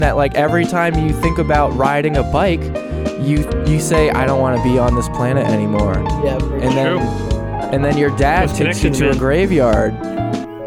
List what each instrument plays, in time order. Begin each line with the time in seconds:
0.02 fingered electric bass A#1, string section F3 G3 D4, clean electric guitar A#3, grand piano G5, kick, closed hi-hat
0.33 tine electric piano C4 D4 G4 A4 A#4, muted clean electric guitar stroke, closed hi-hat
0.47 fingered electric bass A#2, clean electric guitar D4, grand piano F5
0.63 clean electric guitar C4, snare, closed hi-hat
0.80 snare
0.92 fingered electric bass A2, tine electric piano C4 D4 G4 A4 A#4, grand piano G5, muted clean electric guitar stroke, kick, closed hi-hat
1.09 clean electric guitar A#3, kick
1.23 fingered electric bass D2, grand piano C6, kick, closed hi-hat
1.38 clean electric guitar A3
1.53 fingered electric bass D2, tine electric piano A3 C4 D4 G4 A4, grand piano A5, kick, closed hi-hat
1.70 clean electric guitar C4, snare
1.84 grand piano G5, snare, closed hi-hat
2.01 clean electric guitar A#3
2.08 grand piano G5
2.14 fingered electric bass D#2, string section D#3 C4 G4, tine electric piano A#3 C4 D#4 G4 C5, clean electric guitar A#3, grand piano F5, kick, open hi-hat
2.45 fingered electric bass D#2, clean electric guitar D#4, closed hi-hat
2.75 tine electric piano A#3 C4 D#4 G4 C5, grand piano D#5, muted clean electric guitar stroke, closed hi-hat
2.91 fingered electric bass D#2, clean electric guitar F4
3.05 clean electric guitar D#4, grand piano D#5, muted fingered electric bass stroke, snare, closed hi-hat
3.21 fingered electric bass D#3
3.36 tine electric piano A#3 C4 D#4 G4 C5, muted clean electric guitar stroke, kick, closed hi-hat
3.51 fingered electric bass D#2, clean electric guitar C4, kick
3.67 fingered electric bass D#3, kick, closed hi-hat
3.83 clean electric guitar A#3
3.94 tine electric piano A#3 C4 D#4 G4, grand piano C6, kick, closed hi-hat
3.98 tine electric piano C5
4.12 fingered electric bass D#2, clean electric guitar C4, snare
4.27 fingered electric bass F2, string section F3 A3 D#4, snare, closed hi-hat
4.43 clean electric guitar A3
4.56 fingered electric bass A1, tine electric piano A3 C4 D#4 F4 C5, clean electric guitar A3, grand piano A#5, open hi-hat
4.74 snare
4.88 fingered electric bass A#1, string section G3 A#3 D4, clean electric guitar A#3, kick, closed hi-hat
5.16 tine electric piano C4 D4 G4 A4 A#4, grand piano A5, muted clean electric guitar stroke, closed hi-hat
5.33 fingered electric bass A#2, clean electric guitar D4
5.45 clean electric guitar C4, grand piano A5, closed hi-hat
5.49 snare
5.75 fingered electric bass G2, tine electric piano C4 D4 G4 A4 A#4, grand piano C6, kick, closed hi-hat
5.80 muted clean electric guitar stroke
5.94 clean electric guitar A#3, kick
6.06 fingered electric bass C2, grand piano A5, kick, closed hi-hat
6.25 clean electric guitar A3
6.39 fingered electric bass C2, tine electric piano C4 D4 G4 A4 A#4, muted clean electric guitar stroke, kick, closed hi-hat
6.56 clean electric guitar C4
6.67 grand piano A#5, snare, closed hi-hat
6.71 muted clean electric guitar stroke
6.86 clean electric guitar A#3
6.97 fingered electric bass G1, tine electric piano G3 C4 D4 A4 A#4, clean electric guitar A#3, grand piano G#5, open hi-hat
7.16 snare
7.30 fingered electric bass G#1, clean electric guitar G#3, string section G#3 C4 D#4, kick, closed hi-hat
7.59 tine electric piano G#3 C4 D#4 G4 C5, grand piano F5, muted clean electric guitar stroke, closed hi-hat
7.76 fingered electric bass G#1, clean electric guitar D4
7.89 clean electric guitar C4, grand piano G5, muted fingered electric bass stroke, snare, closed hi-hat
8.07 fingered electric bass G#2, snare
8.21 tine electric piano G#3 C4 D#4 G4 D5, muted clean electric guitar stroke, kick, closed hi-hat
8.35 fingered electric bass D#2, clean electric guitar A#3, kick
8.51 fingered electric bass G#2, closed hi-hat
8.66 clean electric guitar G#3
8.82 tine electric piano G#3 C4 D#4 G4 C5, muted clean electric guitar stroke, kick, closed hi-hat
8.97 fingered electric bass G#1, clean electric guitar C4
9.12 fingered electric bass B1, string section B3 D#4, muted clean electric guitar stroke, snare, closed hi-hat
9.27 clean electric guitar A#3
9.42 fingered electric bass A1, tine electric piano G#3 B3 C#4 D#4 A#4, clean electric guitar A#3, open hi-hat
9.73 fingered electric bass A#1, string section G3 D4, clean electric guitar A#3, grand piano G5, kick, closed hi-hat
10.03 tine electric piano G3 A#3 C4 D4 A4, muted clean electric guitar stroke, closed hi-hat
10.17 fingered electric bass A#2, clean electric guitar D4, grand piano F5
10.32 clean electric guitar C4, snare, closed hi-hat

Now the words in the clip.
that like every time you think about riding a bike, you you say, "I don't want to be on this planet anymore," Yeah. pretty and much. then and then your dad Those takes you connections, to a graveyard,